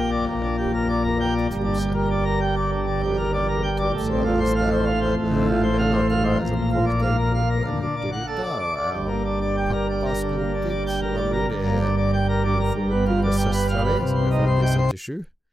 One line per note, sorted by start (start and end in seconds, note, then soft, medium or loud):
0.00 0.26 A#1 medium
0.00 0.26 A#2 medium
0.11 0.25 D5 medium
0.28 1.47 A#1 medium
0.28 1.47 A#2 medium
0.42 0.56 D4 medium
0.58 0.71 G4 medium
0.74 0.87 A#4 medium
0.89 1.02 D5 medium
1.04 1.17 A#4 medium
1.20 1.33 G5 medium
1.34 1.47 D5 medium
1.48 3.90 G1 loud
1.48 3.90 G2 medium
1.63 1.78 D4 medium
1.79 1.93 G4 medium
1.94 2.08 A#4 medium
2.10 2.24 D5 medium
2.25 2.39 A#4 medium
2.41 2.55 G5 loud
2.56 2.70 D5 medium
2.72 2.86 D3 medium
2.87 3.01 D4 medium
3.02 3.16 G4 medium
3.17 3.31 A#4 medium
3.33 3.47 D5 medium
3.48 3.62 A#4 medium
3.63 3.77 G5 medium
3.78 3.92 D5 medium
3.94 5.15 A1 medium
3.94 5.15 A2 medium
4.10 4.23 C4 medium
4.25 4.39 F4 medium
4.40 4.54 C5 medium
4.55 4.69 F5 loud
4.71 4.85 C5 medium
4.85 4.99 F5 medium
5.01 5.15 C5 medium
5.17 6.37 A1 medium
5.17 6.37 A2 medium
5.33 5.46 C4 medium
5.48 5.61 F4 medium
5.63 5.77 C5 medium
5.79 5.92 F5 medium
5.93 6.07 C5 medium
6.09 6.23 F5 medium
6.24 6.38 C5 medium
6.39 7.61 A#1 medium
6.39 7.61 A#2 medium
6.55 6.69 A#3 medium
6.71 6.85 F4 medium
6.86 7.00 D5 medium
7.02 7.16 F5 medium
7.18 7.32 A#4 medium
7.34 7.48 F5 medium
7.49 7.63 A#4 medium
7.65 7.78 D2 medium
7.65 7.78 D3 medium
7.82 7.95 D4 medium
7.96 8.10 D5 medium
8.12 8.26 F#5 medium
8.27 8.41 A4 medium
8.43 8.57 D5 medium
8.59 8.74 D6 medium
8.76 8.89 D5 medium
8.92 11.45 G1 medium
8.92 11.45 G2 medium
9.08 9.22 A#3 medium
9.24 9.39 D4 medium
9.41 9.55 D5 medium
9.57 9.71 G5 medium
9.73 9.87 A#4 medium
9.89 10.04 D5 medium
10.06 10.20 A#4 medium
10.22 10.36 D3 medium
10.38 10.52 A#3 medium
10.54 10.68 D4 medium
10.69 10.83 D5 soft
10.86 11.00 G5 medium
11.01 11.15 A#4 medium
11.16 11.31 D5 medium
11.33 11.46 A#4 medium
11.49 12.70 G1 medium
11.49 12.70 G2 medium
11.65 11.79 A#3 medium
11.81 11.95 D4 medium
11.97 12.11 D5 medium
12.13 12.26 G5 medium
12.29 12.42 A#4 medium
12.44 12.58 D5 medium
12.60 12.72 A#4 medium
12.74 13.95 G1 medium
12.74 13.95 G2 medium
12.90 13.04 B3 medium
13.06 13.20 F4 medium
13.23 13.36 D5 medium
13.37 13.51 G5 loud
13.53 13.67 B4 medium
13.69 13.82 F5 medium
13.84 13.97 B4 medium
13.99 14.91 C2 medium
13.99 14.91 C3 medium
14.15 14.29 C4 medium
14.31 14.44 D#4 medium
14.47 14.60 C5 medium
14.62 14.75 G5 medium
14.78 14.91 C5 medium